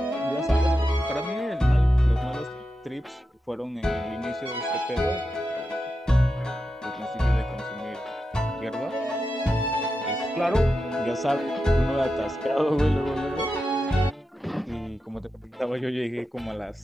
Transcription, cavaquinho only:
Already playing: E4 G#4 C#5 E5
0.12 E4 G#4 C#5 E5
0.49 E4 G#4 C#5 E5
0.86 E4 G#4 C#5 E5
1.05 G#4 C#5 E5
1.22 E4 G#4 C#5 E5
1.60 F#4 B4 D#5 F#5
1.98 F#4 B4 D#5 F#5
2.16 B4 D#5 F#5
2.33 F#4 B4 D#5 F#5
3.83 E4 G#4 B4 F#5
4.22 E4 G#4 B4 F#5
4.60 E4 G#4 B4 F#5
4.96 E4 G#4 B4 F#5
5.34 E4 G#4 B4 F#5
5.70 E4 G#4 B4 F#5
6.07 D#4 B4 C#5 F#5
6.45 D#4 B4 C#5 F#5
6.82 D#4 B4 C#5 F#5
7.02 B4 C#5 F#5
7.19 D#4 B4 C#5 F#5
7.58 D#4 B4 C#5 F#5
7.78 B4 C#5 F#5
7.94 D#4 B4 C#5 F#5
8.35 C#5 E5 A5 B5
8.73 C#5 E5 A5 B5
8.91 E5 A5 B5
9.09 C#5 E5 A5 B5
9.46 C#5 E5 A5 B5
9.81 C#5 E5 A5 B5
10.01 E5 A5 B5
10.19 C#5 E5 A5 B5
10.55 G#4 B4 E5 G#5
10.91 G#4 B4 E5 G#5
11.29 G#4 B4 E5 G#5
11.48 B4 E5 G#5
11.64 G#4 B4 E5 G#5
12.03 G#4 B4 E5 G#5
12.41 G#4 B4 E5 G#5
12.79 F#4 A4 C#5 F#5
13.16 F#4 A4 C#5 F#5
13.35 A4 C#5 F#5
13.54 F#4 A4 C#5 F#5
13.91 F#4 A4 C#5 F#5

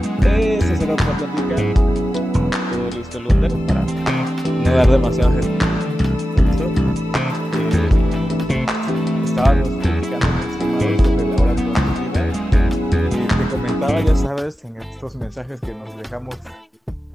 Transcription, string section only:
Already playing: G#4 F#5 C#6 E6
0.22 B5
2.91 A4 D5 C6
5.99 B5
9.45 G#4 F#5 C#6
12.53 B5

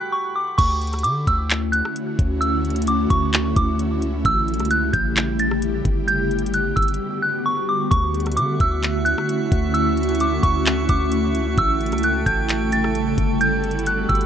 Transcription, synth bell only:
Already playing: F#6
0.12 C#6
0.36 D6
0.58 C#6
1.03 D6
1.28 E6
1.72 F#6
2.41 E6
2.88 D6
3.10 C#6
3.56 D6
4.26 E6
4.71 F#6
4.93 G6
5.40 A6
6.08 G6
6.54 F#6
6.76 E6
7.22 F#6
7.46 C#6
7.69 D6
7.91 C#6
8.37 D6
8.61 E6
9.05 F#6
9.74 E6
10.21 D6
10.43 C#6
10.89 D6
11.58 E6
12.04 F#6
12.26 G6
12.73 A6
13.41 G6
13.87 F#6
14.09 E6

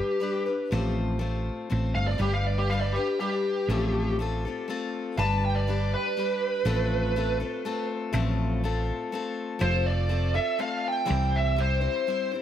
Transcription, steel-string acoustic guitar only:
Already playing: G3 D4 G4 B4
0.20 G3 D4 G4 B4
0.46 D4 G4 B4
0.71 A2 F3 A3 C4 F4 C5
1.19 A3 C4 F4 C5
1.70 A3 C4 F4 C5
2.18 G3 D4 G4 B4
2.70 G3 D4 G4 B4
2.96 D4 G4 B4
3.20 G3 D4 G4 B4
3.69 A2 F3 A3 C4 F4 A4
4.19 A3 C4 F4 A4
4.45 A3 C4 F4 A4
4.68 A3 C4 F4 A4
5.17 G3 D4 G4 B4
5.67 G3 D4 G4 B4
6.17 G3 D4 G4 B4
6.65 A2 F3 A3 C4 F4 A4
7.16 A3 C4 F4 A4
7.40 A3 C4 F4 A4
7.65 A3 C4 F4 A4
8.13 A2 F3 A3 C4 F4 A4
8.64 A3 C4 F4 A4
9.12 A3 C4 F4 A4
9.59 F3 A3 C4 F4 A4
10.09 A3 C4 F4 A4
10.34 C4 F4 A4
10.59 A3 C4 F4 A4
11.05 C3 E3 G3 C4 E4 C5
11.56 G3 C4 E4 C5
11.81 G3 C4 E4 C5
12.07 G3 C4 E4 C5
12.32 G3 C4 E4 C5

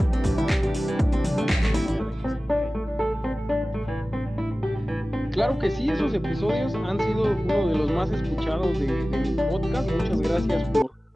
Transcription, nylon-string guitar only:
0.13 C4
0.38 E4
0.63 G4
0.88 E3
1.13 C4
1.38 A3
1.63 A3
1.74 E4
1.88 E4
1.99 A3
2.24 C4
2.49 D4
2.74 A3
2.99 A4
3.24 C4
3.49 D4
3.74 A3
3.88 E3
4.13 C4
4.38 E4
4.63 G4
4.88 E3
5.13 C4
5.38 D4
5.63 G4
5.88 E3
5.99 A3
6.24 C4
6.49 D4
6.74 A3
6.99 A4
7.24 C4
7.49 D4
7.74 A3
7.88 E3
8.13 C4
8.38 E4
8.63 G4
8.88 E3
9.13 C4
9.38 D4
9.63 G4
9.88 E3
9.99 A3
10.24 E4
10.49 D4
10.74 A3

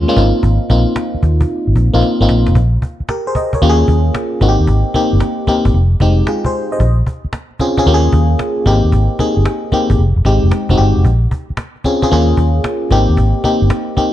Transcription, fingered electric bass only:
0.16 G#1
0.43 G#1
0.70 A#1
1.14 muted fingered electric bass stroke
1.23 D#2
1.67 G#1
1.76 A#1
1.94 A#1
2.20 G#1
2.29 A#1
2.47 F1
2.55 A#1
3.00 muted fingered electric bass stroke
3.62 D#2
3.88 D#2
4.41 G#1
4.59 D#2
4.68 G#1
5.13 G1
5.47 muted fingered electric bass stroke
5.65 G#1
5.74 F1
6.00 F1
6.80 A#1
7.25 muted fingered electric bass stroke
7.86 D#2
8.13 D#2
8.66 G#1
8.84 D#2
8.93 G#1
9.37 G1
9.72 muted fingered electric bass stroke
9.90 G#1
9.99 F1
10.16 F1
10.25 G#1
10.43 F1
10.69 F1
10.79 G1
10.96 F1
11.05 A#1
11.50 muted fingered electric bass stroke
12.12 D#2
12.37 D#2
12.91 G#1
13.09 D#2
13.17 G#1
13.62 G1
13.97 muted fingered electric bass stroke

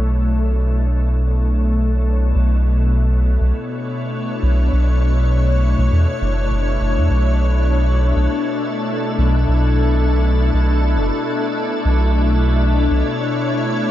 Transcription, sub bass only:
Already playing: B1
2.35 B1
3.41 B1
4.43 B1
4.73 B1
5.78 B1
5.92 E2
6.21 F#1
6.51 F#1
6.81 F#1
6.97 E2
7.10 B1
8.16 B1
9.18 B1
9.48 B1
10.53 B1
10.96 F#1
11.85 B1
12.91 B1

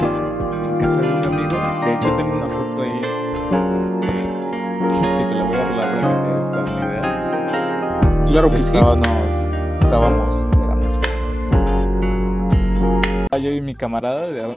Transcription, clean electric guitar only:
Already playing: F3 C4 D#4
0.03 D#3
0.53 G3
1.03 G3 D4 F4
1.53 F4
2.03 A#3
3.03 D4 A4 C5
3.53 F#3
4.03 F#3
4.53 A#3
5.03 A#3 F4 G#4
5.53 F#4
5.82 G#4
6.03 C#3
7.03 F3 C4 D#4
7.53 C4
8.03 D#3
8.53 G3
9.03 G3 D4 F4
9.53 D#4
9.82 F4
10.02 A#3
11.03 D4 A4 C5
11.53 F#3
12.03 F#3
12.53 A#3
13.03 A#3 F4 G#4

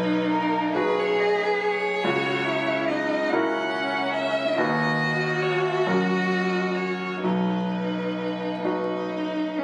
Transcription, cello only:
Already playing: D#4
0.73 G#4
2.03 F#4
2.44 E4
2.89 D#4
3.30 C#4
4.56 F#4
7.23 D#4
8.63 D#4
9.59 C#4

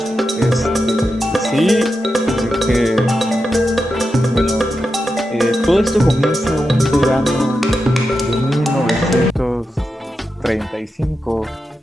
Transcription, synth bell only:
0.19 G4
0.42 G4
0.65 G4
0.88 G4
1.22 G5
1.45 D5
1.68 A#4
2.05 G4
2.28 G4
2.51 G4
2.75 G4
3.08 G5
3.31 D5
3.54 A#4
3.91 G4
4.14 G4
4.37 G4
4.61 G4
4.94 G5
5.17 D5
5.40 A#4
5.77 G4
6.00 G4
6.23 G4
6.47 G4
6.80 G4
6.93 D4
7.03 G4
7.27 F4
7.40 D4
7.63 G4
7.86 G4
8.10 G4
8.33 G4
8.66 G5
8.89 D5
9.13 A#4

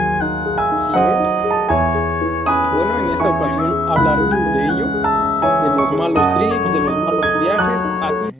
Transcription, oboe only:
Already playing: G#5
0.21 F#5
0.59 E5
0.96 D#5
1.69 C#5
2.49 B4
3.22 C#5
3.59 E5
3.96 F#5
4.32 G#5
4.69 F#5
5.04 E5
6.15 D#5
6.51 C#5
6.88 D#5
7.60 C#5

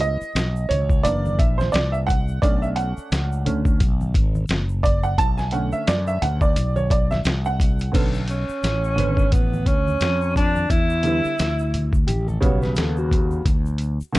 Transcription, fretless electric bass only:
Already playing: C#2
0.21 muted fretless electric bass stroke
0.35 B1
0.70 C#2
1.05 F#1
1.39 A#1
1.74 C2
2.43 B1
2.98 muted fretless electric bass stroke
3.12 C#2
3.46 D2
3.81 B1
4.14 G#1
4.49 F#1
5.18 B1
5.88 F#2
6.22 D2
6.57 B1
7.25 C2
7.94 B1
8.63 A1
8.98 G#1
9.32 A1
9.66 D2
10.01 F2
10.70 E2
11.25 muted fretless electric bass stroke
11.40 D2
12.09 A1
12.42 B1
12.78 D#2
13.45 D2
14.01 muted fretless electric bass stroke

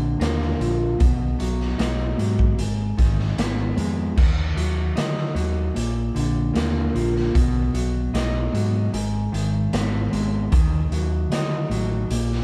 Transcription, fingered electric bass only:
Already playing: A#1
0.20 D#2
0.60 A#1
1.01 B1
1.40 B1
1.79 B1
2.18 G#2
2.58 G#1
2.99 G#1
3.38 G#1
3.77 F2
4.18 D#2
4.56 D#2
4.97 D3
5.35 D#2
5.76 A#1
6.16 A#1
6.55 D#2
6.95 A#1
7.35 B1
7.74 B1
8.13 B1
8.53 G#2
8.93 G#1
9.33 G#1
9.73 G#1
10.13 G#1
10.53 D#2
10.90 D#2
11.30 D3
11.69 A1
12.10 A#1

